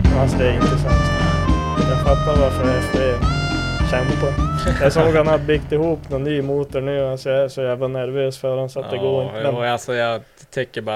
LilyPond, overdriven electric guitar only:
\new Staff \with { instrumentName = "Overdriven electric guitar" } { \clef bass \time 4/4 \key f \lydian \tempo 4 = 104 <f, c>8 <f, c>8 <f, d>8 <f, d>8 <f, ees>8 <f, ees>8 <f, d>8 <f, d>8 | <f, c>8 <f, c>8 <f, d>8 <f, d>8 <f, ees>8 <f, ees>8 <f, d>8 <f, d>8 | <e, b,>8 <e, b,>8 <e, cis>8 <e, cis>8 <e, d>8 <e, d>8 <e, cis>8 <e, cis>8 | <a, e>8 <a, e>8 <a, fis>8 <a, fis>8 <e, b,>8 <e, d>8 <e, cis>8 <e, cis>8 | }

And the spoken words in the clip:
Alltså det är inte sämst Nej. Jag fattar varför FV kämpar Jag såg han hade byggt ihop någon ny motor nu Alltså jag är så jävla nervös för honom så att det går inte Ja, Men jo, alltså jag tycker bara